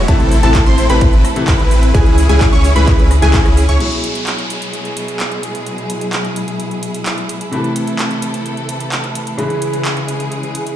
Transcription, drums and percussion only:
0.08 kick, closed hi-hat, ride
0.20 closed hi-hat
0.31 open hi-hat
0.43 closed hi-hat
0.55 kick, clap, closed hi-hat, ride
0.66 closed hi-hat
0.78 open hi-hat
0.90 closed hi-hat
1.01 kick, closed hi-hat, ride
1.13 closed hi-hat
1.25 cross-stick, open hi-hat
1.36 closed hi-hat
1.48 kick, cross-stick, clap, closed hi-hat, ride
1.60 closed hi-hat
1.71 open hi-hat
1.83 closed hi-hat
1.95 kick, closed hi-hat, ride
2.06 closed hi-hat
2.18 open hi-hat
2.29 closed hi-hat
2.41 kick, clap, closed hi-hat, ride
2.53 closed hi-hat
2.64 open hi-hat
2.76 closed hi-hat
2.87 kick, clap, closed hi-hat, ride
2.99 closed hi-hat
3.11 cross-stick, open hi-hat
3.22 closed hi-hat
3.34 kick, clap, closed hi-hat, ride
3.46 cross-stick, closed hi-hat
3.57 open hi-hat
3.69 closed hi-hat
3.80 closed hi-hat, crash
3.92 closed hi-hat
4.04 closed hi-hat
4.15 closed hi-hat
4.27 clap, closed hi-hat
4.39 closed hi-hat
4.50 closed hi-hat
4.62 closed hi-hat
4.73 closed hi-hat
4.85 closed hi-hat
4.97 closed hi-hat
5.08 closed hi-hat
5.20 clap, closed hi-hat
5.32 closed hi-hat
5.43 closed hi-hat
5.55 closed hi-hat
5.66 closed hi-hat
5.78 closed hi-hat
5.90 closed hi-hat
6.01 closed hi-hat
6.13 clap, closed hi-hat
6.25 closed hi-hat
6.36 closed hi-hat
6.48 closed hi-hat
6.60 closed hi-hat
6.71 closed hi-hat
6.83 closed hi-hat
6.94 closed hi-hat
7.06 clap, closed hi-hat
7.18 closed hi-hat
7.29 closed hi-hat
7.41 closed hi-hat
7.53 closed hi-hat
7.64 closed hi-hat
7.76 closed hi-hat
7.87 closed hi-hat
7.99 clap, closed hi-hat
8.11 closed hi-hat
8.22 closed hi-hat
8.34 closed hi-hat
8.46 closed hi-hat
8.57 closed hi-hat
8.69 closed hi-hat
8.80 closed hi-hat
8.92 clap, closed hi-hat
9.04 closed hi-hat
9.15 closed hi-hat
9.27 closed hi-hat
9.39 closed hi-hat
9.50 closed hi-hat
9.62 closed hi-hat
9.74 closed hi-hat
9.85 clap, closed hi-hat
9.97 closed hi-hat
10.08 closed hi-hat
10.20 closed hi-hat
10.32 closed hi-hat
10.43 closed hi-hat
10.55 closed hi-hat
10.67 closed hi-hat

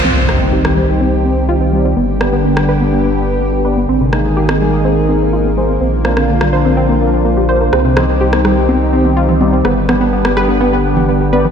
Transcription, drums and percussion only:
0.29 cross-stick
0.65 cross-stick
2.21 cross-stick
2.57 cross-stick
4.13 cross-stick
4.49 cross-stick
6.05 cross-stick
6.17 cross-stick
6.41 cross-stick
7.73 cross-stick
7.97 cross-stick, high conga, low conga
8.33 cross-stick, high conga
8.45 cross-stick
8.69 high conga
9.05 high conga
9.29 low conga
9.41 high conga
9.65 cross-stick
9.89 cross-stick, high conga, low conga
10.25 cross-stick, high conga
10.37 cross-stick
10.61 high conga
10.97 high conga, low conga
11.33 high conga
11.45 low conga

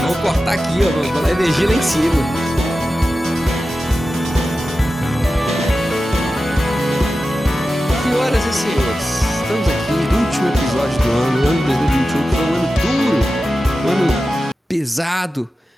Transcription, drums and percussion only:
0.13 closed hi-hat, shaker
0.24 closed hi-hat
0.34 kick, closed hi-hat, shaker
0.57 closed hi-hat, shaker
0.69 closed hi-hat
0.80 kick, snare, closed hi-hat, shaker
1.03 closed hi-hat, shaker
1.14 closed hi-hat
1.25 kick, closed hi-hat, shaker
1.48 closed hi-hat, shaker
1.68 kick, snare, closed hi-hat, shaker
1.92 closed hi-hat, shaker
2.02 closed hi-hat
2.12 kick, closed hi-hat, shaker
2.36 snare, closed hi-hat, shaker
2.46 closed hi-hat
2.57 kick, snare, closed hi-hat, shaker
2.80 closed hi-hat, shaker
3.02 kick, closed hi-hat, shaker
3.24 closed hi-hat, shaker
3.35 closed hi-hat
3.46 kick, snare, closed hi-hat, shaker
3.69 closed hi-hat, shaker
3.79 closed hi-hat
3.91 kick, closed hi-hat, shaker
4.14 closed hi-hat, shaker
4.25 closed hi-hat
4.35 kick, snare, closed hi-hat, shaker
4.57 closed hi-hat, shaker
4.68 closed hi-hat
4.79 kick, high tom, shaker
5.01 mid tom, shaker
5.24 kick, shaker
5.35 kick
5.46 snare, shaker
5.58 snare
5.68 kick, open hi-hat, shaker
5.90 open hi-hat, shaker
6.03 shaker
6.12 kick, snare, open hi-hat, shaker
6.27 shaker
6.36 open hi-hat, shaker
6.48 shaker
6.56 kick, open hi-hat, shaker
6.70 shaker
6.79 open hi-hat, shaker
6.90 snare, shaker
7.00 kick, snare, open hi-hat, shaker
7.14 shaker
7.23 open hi-hat, shaker
7.45 kick, open hi-hat, shaker
7.67 open hi-hat, shaker
7.80 shaker
7.89 kick, snare, open hi-hat, shaker
8.01 shaker
8.12 open hi-hat, shaker
8.23 shaker
8.34 kick, open hi-hat, shaker
8.46 shaker
8.57 open hi-hat, shaker
8.68 snare, shaker
8.78 kick, snare, open hi-hat, shaker
8.92 shaker
9.00 open hi-hat, shaker
9.20 kick, open hi-hat, shaker
9.43 open hi-hat, shaker
9.57 shaker
9.66 kick, snare, open hi-hat, shaker
9.80 shaker
9.88 open hi-hat, shaker
10.02 shaker
10.10 kick, open hi-hat, shaker
10.24 shaker
10.33 open hi-hat, shaker
10.45 shaker
10.55 kick, snare, open hi-hat, shaker
10.68 shaker
10.76 open hi-hat, shaker
10.99 kick, open hi-hat, shaker
11.13 shaker
11.21 open hi-hat, shaker
11.36 shaker
11.44 kick, snare, open hi-hat, shaker
11.58 shaker
11.66 open hi-hat, shaker
11.81 shaker
11.88 kick, open hi-hat, shaker
12.04 shaker
12.11 open hi-hat
12.15 shaker
12.26 shaker
12.32 kick, snare, open hi-hat
12.36 shaker
12.47 shaker
12.54 open hi-hat, shaker
12.69 shaker
12.76 kick, crash, shaker
12.99 open hi-hat, shaker
13.12 shaker
13.21 kick, snare, open hi-hat, shaker
13.33 shaker
13.42 open hi-hat, shaker
13.56 shaker
13.64 kick, open hi-hat, shaker
13.77 shaker
13.87 open hi-hat, shaker
13.99 shaker
14.08 kick, snare, open hi-hat, shaker
14.22 shaker
14.30 open hi-hat, shaker

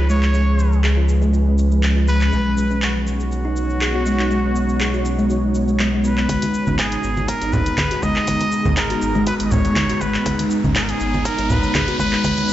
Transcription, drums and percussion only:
0.10 shaker
0.23 clap, shaker
0.34 shaker
0.59 shaker
0.72 shaker
0.84 clap, shaker
1.09 shaker
1.22 shaker
1.34 shaker
1.58 shaker
1.72 shaker
1.83 clap, shaker
2.08 shaker
2.21 clap, shaker
2.33 shaker
2.58 shaker
2.71 shaker
2.82 clap, shaker
3.07 shaker
3.20 shaker
3.32 shaker
3.57 shaker
3.70 shaker
3.81 clap, shaker
4.06 shaker
4.19 clap, shaker
4.31 shaker
4.56 shaker
4.69 shaker
4.80 clap, shaker
4.94 shaker
5.05 shaker
5.19 shaker
5.30 shaker
5.55 shaker
5.68 shaker
5.79 clap, shaker
6.04 shaker
6.18 clap, shaker
6.29 kick, closed hi-hat, high conga, shaker
6.42 closed hi-hat, muted conga
6.54 shaker
6.67 high conga, shaker
6.79 kick, clap, closed hi-hat, muted conga, shaker
6.92 closed hi-hat
7.04 shaker
7.17 muted conga, shaker
7.28 kick, closed hi-hat, shaker
7.42 closed hi-hat
7.53 low conga, shaker
7.66 closed hi-hat, muted conga, shaker
7.78 kick, clap, closed hi-hat, high conga, shaker
7.91 closed hi-hat
8.03 kick, muted conga, high conga, shaker
8.16 clap, shaker
8.27 kick, closed hi-hat, high conga, shaker
8.41 closed hi-hat, muted conga
8.52 shaker
8.65 high conga, low conga, shaker
8.77 kick, clap, closed hi-hat, muted conga, shaker
8.90 closed hi-hat
9.02 shaker
9.15 muted conga, shaker
9.27 kick, closed hi-hat, shaker
9.40 closed hi-hat
9.52 low conga, shaker
9.65 closed hi-hat, muted conga, shaker
9.76 kick, clap, closed hi-hat, high conga, shaker
9.90 closed hi-hat
10.01 kick, muted conga, shaker
10.14 clap, shaker
10.26 kick, closed hi-hat, high conga, shaker
10.39 closed hi-hat, muted conga
10.51 shaker
10.64 high conga, shaker
10.76 kick, clap, closed hi-hat, muted conga, shaker
10.89 closed hi-hat
11.00 shaker
11.14 muted conga, shaker
11.25 kick, closed hi-hat, shaker
11.38 closed hi-hat
11.50 low conga, shaker
11.63 closed hi-hat, muted conga, shaker
11.75 kick, clap, closed hi-hat, high conga, shaker
11.88 closed hi-hat
11.99 kick, muted conga, high conga, shaker
12.13 clap, shaker
12.24 kick, closed hi-hat, high conga, shaker
12.38 closed hi-hat, muted conga
12.49 shaker

